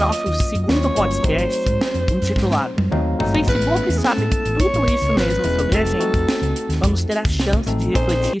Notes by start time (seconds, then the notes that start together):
Already playing: F#3 A#3 C#4 F4 D#5
0.12 closed hi-hat
0.26 D#2, closed hi-hat
0.40 kick, closed hi-hat
0.55 F#2, closed hi-hat
0.63 D#5
0.68 D#2 F#3 A#3 C#4 F4 C#5, snare
0.83 closed hi-hat
0.94 G1 F#3 A#3 C#4 F4, closed hi-hat
1.11 closed hi-hat
1.23 G#1 F#3 A3 C4 D#4 C5, kick, closed hi-hat
1.38 closed hi-hat
1.53 closed hi-hat
1.66 G#2, kick, closed hi-hat
1.81 snare
1.94 F2, closed hi-hat
2.08 kick, closed hi-hat
2.22 F#2, snare, closed hi-hat
2.36 G#2, kick, snare
2.51 snare
2.78 F#2, high tom
2.91 D#2 F#3 A3 C4 D#4 F5, mid tom
3.19 G#1 F#3 A3 C4 D#4, floor tom
3.35 floor tom
3.46 A1 G#3 B3 C#4 E4 B4, kick, crash
3.62 closed hi-hat
3.74 A3 B3 C#4 E4, closed hi-hat
3.89 E2, closed hi-hat
3.98 G#4
4.04 A4, muted fingered electric bass stroke, snare
4.18 A2, closed hi-hat
4.31 kick, closed hi-hat
4.45 A1, closed hi-hat
4.60 C#5, kick, closed hi-hat
4.74 A1, closed hi-hat
4.88 kick, closed hi-hat
5.02 C#2, closed hi-hat
5.15 G#1 B4, snare
5.30 closed hi-hat
5.44 E1 G#3 B3 C#4 E4, closed hi-hat
5.59 closed hi-hat
5.72 F1 A3 C4 D#4 F#4 A4, kick, closed hi-hat
5.86 closed hi-hat
5.99 A3 C4 D#4 F#4, closed hi-hat
6.14 F2, kick, closed hi-hat
6.29 snare
6.42 C#2, closed hi-hat
6.56 closed hi-hat
6.69 D#2, snare, closed hi-hat
6.83 F2, kick, closed hi-hat
6.98 closed hi-hat
7.11 closed hi-hat
7.25 D#2, kick, closed hi-hat
7.39 C2, snare
7.53 kick, closed hi-hat
7.66 A1 A3 C4 D#4 A4, closed hi-hat
7.81 closed hi-hat
7.94 A#1 C4 C#4 D#4 G#4 C5, kick, closed hi-hat
8.09 snare, closed hi-hat
8.22 C4 C#4 D#4 F4, closed hi-hat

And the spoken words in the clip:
nosso segundo podcast, intitulado O Facebook sabe tudo isso mesmo sobre a gente, vamos ter a chance de refletir